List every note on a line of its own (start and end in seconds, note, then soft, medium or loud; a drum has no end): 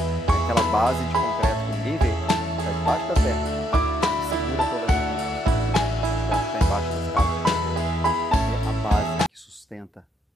0.00 0.16 E2 medium
0.00 1.40 E2 medium
0.00 1.40 E3 medium
0.00 0.27 E3 soft
0.00 0.28 G#3 soft
0.00 0.19 B3 medium
0.00 0.29 B3 soft
0.00 0.29 E4 medium
0.00 0.29 G#4 medium
0.00 0.27 B4 medium
0.00 1.43 B4 medium
0.00 0.30 E5 medium
0.00 3.13 E5 medium
0.00 1.43 G#5 medium
0.00 1.42 E6 medium
0.00 ride medium
0.28 1.19 E2 loud
0.28 0.57 E3 medium
0.28 0.57 G#3 medium
0.28 0.48 B3 medium
0.28 0.56 B3 medium
0.28 0.48 E4 medium
0.28 0.56 E4 medium
0.28 0.56 G#4 medium
0.28 0.48 G#4 medium
0.28 0.49 E5 medium
0.28 0.58 C#6 loud
0.28 kick medium
0.28 ride medium
0.57 0.87 E2 medium
0.57 0.86 B2 medium
0.57 0.84 E3 medium
0.57 0.85 G#3 medium
0.57 0.77 B3 medium
0.57 0.85 B3 medium
0.57 0.86 E4 medium
0.57 0.77 E4 medium
0.57 0.77 G#4 medium
0.57 0.85 A4 medium
0.57 0.77 E5 medium
0.57 1.13 B5 loud
0.57 snare loud
0.57 ride medium
0.57 tambourine loud
0.85 1.14 E3 medium
0.85 1.15 G#3 medium
0.85 1.05 B3 medium
0.85 1.13 B3 medium
0.85 1.06 E4 medium
0.85 1.13 E4 medium
0.85 1.13 G#4 medium
0.85 1.06 G#4 medium
0.85 1.06 E5 medium
0.85 ride medium
1.00 tambourine soft
1.14 1.43 E3 soft
1.14 1.44 G#3 soft
1.14 1.43 B3 soft
1.14 1.34 B3 medium
1.14 1.43 E4 soft
1.14 1.35 E4 medium
1.14 1.43 G#4 medium
1.14 1.35 G#4 soft
1.14 1.35 E5 medium
1.14 1.44 B5 medium
1.14 ride medium
1.42 1.89 A1 medium
1.42 3.12 A1 medium
1.42 1.72 A2 medium
1.42 3.12 A2 medium
1.42 1.73 E3 medium
1.42 1.73 A3 medium
1.42 1.63 C#4 medium
1.42 1.72 C#4 loud
1.42 1.63 E4 medium
1.42 1.71 E4 medium
1.42 1.63 A4 medium
1.42 6.58 A4 medium
1.42 2.00 C#5 medium
1.42 3.15 C#5 medium
1.42 1.64 E5 medium
1.42 2.27 A5 medium
1.42 8.30 E6 medium
1.42 kick loud
1.42 ride medium
1.42 tambourine loud
1.72 2.00 A3 soft
1.72 1.92 C#4 medium
1.72 2.01 C#4 soft
1.72 2.01 E4 soft
1.72 1.92 E4 medium
1.72 1.92 A4 medium
1.72 1.92 E5 medium
1.72 ride medium
2.00 2.91 E2 medium
2.00 2.29 E3 medium
2.00 2.30 A3 medium
2.00 2.20 C#4 medium
2.00 2.30 C#4 medium
2.00 2.21 E4 medium
2.00 2.29 E4 medium
2.00 2.29 G#4 medium
2.00 2.21 A4 medium
2.00 2.21 E5 medium
2.00 kick medium
2.00 ride medium
2.28 2.58 E3 medium
2.28 2.58 A3 medium
2.28 2.49 C#4 medium
2.28 2.59 C#4 medium
2.28 2.59 E4 medium
2.28 2.50 E4 medium
2.28 2.58 A4 medium
2.28 2.50 A4 medium
2.28 2.50 E5 medium
2.28 2.84 A5 medium
2.28 snare loud
2.28 ride medium
2.28 tambourine medium
2.32 2.60 A2 medium
2.44 tambourine soft
2.58 2.88 E3 medium
2.58 2.88 A3 medium
2.58 2.78 C#4 medium
2.58 2.87 C#4 medium
2.58 2.78 E4 medium
2.58 2.85 E4 medium
2.58 2.87 G#4 medium
2.58 2.79 A4 medium
2.58 2.79 E5 medium
2.58 ride medium
2.73 tambourine soft
2.86 3.15 A3 soft
2.86 3.07 C#4 medium
2.86 3.16 C#4 soft
2.86 3.16 E4 soft
2.86 3.07 E4 medium
2.86 3.16 G#4 medium
2.86 3.07 A4 medium
2.86 3.08 E5 medium
2.86 3.40 A5 medium
2.86 ride medium
3.15 3.61 D2 loud
3.15 4.85 D2 medium
3.15 3.45 D3 medium
3.15 4.85 D3 medium
3.15 3.45 F#3 medium
3.15 3.45 A3 medium
3.15 3.36 D4 medium
3.15 3.45 D4 medium
3.15 3.44 E4 medium
3.15 3.36 F#4 medium
3.15 3.73 A4 medium
3.15 3.36 A4 medium
3.15 6.58 D5 medium
3.15 3.36 E5 medium
3.15 6.58 F#5 medium
3.15 kick loud
3.15 ride medium
3.15 tambourine loud
3.44 3.72 A3 soft
3.44 3.64 D4 medium
3.44 3.73 D4 medium
3.44 3.74 E4 medium
3.44 3.64 F#4 medium
3.44 3.64 A4 medium
3.44 3.65 E5 medium
3.44 ride medium
3.72 4.64 D2 medium
3.72 4.02 F#3 medium
3.72 4.01 A3 medium
3.72 3.93 D4 medium
3.72 4.00 D4 medium
3.72 4.02 E4 medium
3.72 4.00 E4 medium
3.72 3.93 F#4 medium
3.72 3.93 A4 medium
3.72 3.94 E5 medium
3.72 4.00 D6 medium
3.72 kick medium
3.72 ride medium
4.01 4.31 D3 medium
4.01 4.28 F#3 medium
4.01 4.29 A3 medium
4.01 4.21 D4 medium
4.01 4.30 D4 medium
4.01 4.30 E4 medium
4.01 4.21 F#4 medium
4.01 4.31 F#4 medium
4.01 4.22 A4 medium
4.01 4.22 E5 medium
4.01 4.62 B5 loud
4.01 snare loud
4.01 ride medium
4.01 tambourine loud
4.30 4.59 F#3 medium
4.30 4.60 A3 medium
4.30 4.50 D4 medium
4.30 4.58 D4 medium
4.30 4.59 E4 medium
4.30 4.57 E4 medium
4.30 4.50 F#4 medium
4.30 4.50 A4 medium
4.30 4.51 E5 medium
4.30 ride medium
4.46 tambourine soft
4.58 4.87 A3 soft
4.58 4.79 D4 medium
4.58 4.88 D4 soft
4.58 4.88 E4 medium
4.58 4.79 F#4 medium
4.58 4.79 A4 medium
4.58 4.80 E5 medium
4.58 4.89 A5 medium
4.58 ride medium
4.87 6.57 D2 medium
4.87 5.34 D2 medium
4.87 5.17 D3 medium
4.87 6.57 D3 medium
4.87 5.17 F#3 medium
4.87 5.17 A3 medium
4.87 5.07 D4 medium
4.87 5.17 D4 medium
4.87 5.15 E4 medium
4.87 5.08 F#4 medium
4.87 5.08 A4 medium
4.87 5.45 A4 medium
4.87 5.08 E5 medium
4.87 5.77 F#5 medium
4.87 kick loud
4.87 ride medium
4.87 tambourine loud
5.16 5.45 A3 soft
5.16 5.36 D4 medium
5.16 5.46 D4 soft
5.16 5.46 E4 soft
5.16 5.37 F#4 medium
5.16 5.37 A4 medium
5.16 5.37 E5 medium
5.16 ride medium
5.16 tambourine soft
5.45 6.37 A1 medium
5.45 5.74 F#3 medium
5.45 5.74 A3 medium
5.45 5.65 D4 medium
5.45 5.73 D4 medium
5.45 5.74 E4 medium
5.45 5.72 E4 medium
5.45 5.65 F#4 medium
5.45 5.66 A4 medium
5.45 5.66 E5 medium
5.45 kick medium
5.45 ride medium
5.61 tambourine soft
5.74 6.04 D3 medium
5.74 6.01 F#3 medium
5.74 6.02 A3 medium
5.74 6.03 D4 medium
5.74 5.94 D4 medium
5.74 6.03 E4 medium
5.74 5.94 F#4 medium
5.74 6.03 F#4 medium
5.74 5.94 A4 medium
5.74 5.95 E5 medium
5.74 6.30 G#5 medium
5.74 snare loud
5.74 ride medium
5.74 tambourine medium
6.02 6.32 F#3 medium
6.02 6.32 A3 medium
6.02 6.23 D4 medium
6.02 6.32 D4 medium
6.02 6.31 E4 medium
6.02 6.23 F#4 medium
6.02 6.23 A4 medium
6.02 6.23 E5 medium
6.02 ride medium
6.02 tambourine soft
6.18 tambourine soft
6.31 6.61 A3 soft
6.31 6.51 D4 medium
6.31 6.61 D4 soft
6.31 6.61 E4 medium
6.31 6.60 E4 medium
6.31 6.52 F#4 medium
6.31 6.52 A4 medium
6.31 6.52 E5 medium
6.31 6.86 G#5 medium
6.31 ride medium
6.60 6.90 E2 medium
6.60 7.06 E2 loud
6.60 8.30 E2 medium
6.60 6.90 B2 medium
6.60 6.90 E3 medium
6.60 8.30 E3 medium
6.60 6.90 G#3 medium
6.60 6.80 B3 medium
6.60 6.90 B3 medium
6.60 6.81 E4 medium
6.60 6.89 E4 medium
6.60 6.81 G#4 medium
6.60 7.17 B4 medium
6.60 8.32 B4 medium
6.60 9.26 E5 medium
6.60 6.81 E5 medium
6.60 8.32 G#5 medium
6.60 kick loud
6.60 ride medium
6.60 tambourine medium
6.90 7.17 E3 soft
6.90 7.18 G#3 soft
6.90 7.09 B3 medium
6.90 7.19 B3 soft
6.90 7.19 E4 medium
6.90 7.10 E4 soft
6.90 7.10 G#4 soft
6.90 7.10 E5 medium
6.90 ride medium
7.17 8.09 E2 loud
7.17 7.47 E3 medium
7.17 7.48 G#3 medium
7.17 7.38 B3 medium
7.17 7.38 E4 medium
7.17 7.46 G#4 medium
7.17 7.38 G#4 medium
7.17 7.39 E5 medium
7.17 7.47 C#6 loud
7.17 kick medium
7.17 ride medium
7.21 7.47 B3 medium
7.21 7.47 E4 medium
7.45 7.67 B3 medium
7.45 7.77 B3 medium
7.45 7.67 E4 medium
7.45 7.76 E4 medium
7.45 7.67 G#4 medium
7.45 7.75 A4 medium
7.45 7.67 E5 medium
7.45 8.03 B5 medium
7.45 snare loud
7.45 ride medium
7.45 tambourine medium
7.49 7.77 E2 medium
7.49 7.77 B2 medium
7.49 7.76 E3 medium
7.49 7.77 G#3 medium
7.76 8.05 E3 medium
7.76 8.06 G#3 medium
7.76 7.95 B3 medium
7.76 8.05 B3 medium
7.76 7.96 E4 medium
7.76 8.04 E4 medium
7.76 8.04 G#4 medium
7.76 7.96 G#4 medium
7.76 7.96 E5 medium
7.76 ride medium
7.90 tambourine soft
8.04 8.33 E3 soft
8.04 8.34 G#3 soft
8.04 8.24 B3 medium
8.04 8.34 B3 medium
8.04 8.24 E4 medium
8.04 8.34 E4 soft
8.04 8.33 G#4 medium
8.04 8.25 G#4 medium
8.04 8.25 E5 medium
8.04 8.31 B5 loud
8.04 ride medium
8.31 9.26 A1 medium
8.31 8.79 A1 medium
8.31 8.62 A2 medium
8.31 9.26 A2 medium
8.31 8.63 E3 medium
8.31 8.63 A3 medium
8.31 8.53 C#4 medium
8.31 8.63 C#4 medium
8.31 8.53 E4 medium
8.31 9.26 A4 medium
8.31 8.53 A4 medium
8.31 9.26 C#5 medium
8.31 8.90 C#5 medium
8.31 8.53 E5 medium
8.31 9.15 A5 loud
8.31 9.26 E6 medium
8.31 kick loud
8.31 ride medium
8.31 tambourine loud
8.35 8.61 E4 medium
8.62 8.90 A3 soft
8.62 8.82 C#4 medium
8.62 8.91 C#4 soft
8.62 8.82 E4 medium
8.62 8.91 E4 medium
8.62 8.82 A4 medium
8.62 8.82 E5 medium
8.62 ride medium
8.90 9.26 E2 medium
8.90 9.20 E3 medium
8.90 9.20 A3 medium
8.90 9.10 C#4 medium
8.90 9.20 C#4 medium
8.90 9.11 E4 medium
8.90 9.19 E4 medium
8.90 9.19 G#4 medium
8.90 9.11 A4 medium
8.90 9.11 E5 medium
8.90 kick medium
8.90 ride medium
9.19 9.26 A2 medium
9.19 9.26 E3 medium
9.19 9.26 A3 medium
9.19 9.26 C#4 medium
9.19 9.26 E4 medium
9.19 9.26 A4 medium
9.19 9.26 E5 medium
9.19 9.26 G#5 medium
9.19 snare loud
9.19 ride medium
9.19 tambourine medium